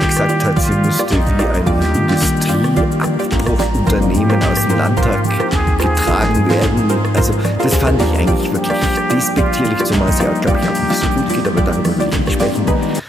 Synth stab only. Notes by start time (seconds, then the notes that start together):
0.29 F4 G4 D5
0.56 F4 G4 D5
0.99 F4 G4 D5
1.39 F4 G4 D5
1.66 F4 G4 D5
2.09 F4 G4 D5
2.49 F4 G4 D5
2.77 F4 G4 D5
3.19 F4 G4 D5
3.59 F4 G4 D5
3.87 F4 A#4 C5
4.29 F4 A#4 C5
4.69 F4 A#4 C5
4.97 F4 A#4 C5
5.39 F4 A#4 C5
5.79 F4 A#4 C5
6.07 F4 A#4 C5
6.49 F4 A#4 C5
6.89 F4 A#4 C5
7.17 F4 A#4 C5
7.59 F4 A#4 C5
7.99 F4 G4 D5
8.27 F4 G4 D5
8.69 F4 G4 D5
9.09 F4 G4 D5
9.37 F4 G4 D5
9.80 F4 G4 D5
10.19 F4 G4 D5
10.47 F4 G4 D5
10.90 F4 G4 D5
11.30 F4 G4 D5
11.57 F4 G4 D5
12.00 F4 G4 D5
12.40 F4 G4 D5
12.67 D#4 G#4 B4